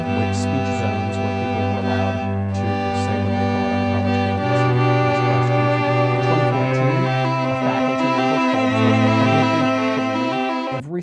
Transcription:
X:1
M:3/4
L:1/16
Q:1/4=84
K:G
V:1 name="Violin"
e2 e4 e4 e2 | z2 d4 d4 d2 | d2 d4 d4 d2 | e12- |
e12 |]
V:2 name="Violin"
G2 G4 G4 G2 | z2 G4 G4 G2 | G2 G4 G4 G2 | G, C E G E C G, C E G E C |
A, C E G E C A, C E G E C |]
V:3 name="Viola"
B,2 B,4 B,4 B,2 | z2 B,4 B,4 B,2 | D2 D4 D4 D2 | C12- |
C12 |]
V:4 name="Cello" clef=bass
G,,4 G,,4 G,,4 | G,,4 G,,4 G,,4 | B,,4 B,,4 B,,4 | C,4 z8 |
A,,4 z8 |]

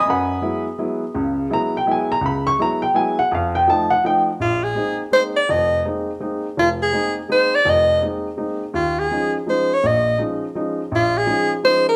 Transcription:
X:1
M:3/4
L:1/8
Q:"Swing" 1/4=166
K:Gb
V:1 name="Soprano saxophone"
z6 | z6 | z6 | z6 |
[K:Eb] F A2 z c d | e2 z4 | F A2 z c d | e2 z4 |
F A2 z c _d | e2 z4 | F A2 z c B |]
V:2 name="Upright piano"
[cgac']3 z3 | z2 b =g a b | c' d' b =g a _g | f =g =a _g =g z |
[K:Eb] z6 | z6 | z6 | z6 |
z6 | z6 | z6 |]
V:3 name="Upright piano"
G,,2 [G,A,C_F] z [G,A,CF] z | [D,,D,]2 [G,A,C_F] z [G,A,CF] z | D,,2 [G,A,C_F] z [G,A,CF] z | F,,2 [F,=A,E] z [F,A,E] z |
[K:Eb] B,,,2 [A,B,CE] z [A,B,CE] z | [F,,,F,,]2 [A,B,CE] z [A,B,CE] z | F,,,2 [A,B,CE] z [A,B,CE] z | [F,,,F,,]2 [A,B,CE] z [A,B,CE] z |
E,,2 [F,A,_DE] z [F,A,DE] z | [B,,,B,,]2 [F,A,_DE] z [F,A,DE] z | B,,,2 [F,A,_DE] z [F,A,DE] z |]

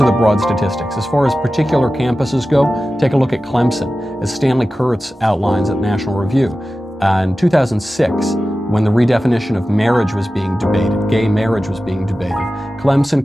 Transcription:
X:1
M:3/4
L:1/8
Q:1/4=70
K:Bb
V:1 name="Grand piano"
[dgbd'] [cfac']2 [Begb] [Adfa]2 | [Adfa]2 [Begb]3 z | [K:Eb] z6 | z4 [abe'g']2 |
z4 [abe'c'']2 |]
V:2 name="Grand piano"
[E,,E,B,FG]4 [E,,E,B,E_G]2 | [B,,,F,A,DF]2 [B,,,F,A,DF]4 | [K:Eb] [E,,F,CEG]6 | [F,,A,B,EG]6 |
[A,,,A,B,Ec]6 |]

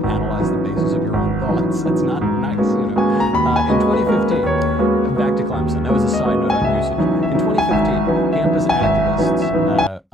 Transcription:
X:1
M:3/4
L:1/8
Q:"Swing" 1/4=164
K:G#m
V:1 name="Grand piano"
z6 | z6 | z4 g a | b g d B A B |
c2 z4 | z3 d2 g | e z2 e2 g | e z2 e2 g |
e z2 e2 g |]
V:2 name="Grand piano"
G,,,2 [E,F,B,CD] z [E,F,B,CD] z | G,,,2 [E,F,B,CD] z [E,F,B,CD] z | G,,2 [G,A,B,CF] z [G,A,B,CF] z | D,,2 [G,A,B,CF] z [G,A,B,CF] z |
D,,2 [G,A,B,CF] z [G,A,B,CF] z | D,,2 [G,A,B,CF] z [G,A,B,CF] z | C,,2 [E,F,B,CD] z [E,F,B,CD] z | [G,,,G,,]2 [E,F,B,CD] z [E,F,B,CD] z |
G,,,2 [E,F,B,CD] z [E,F,B,CD] z |]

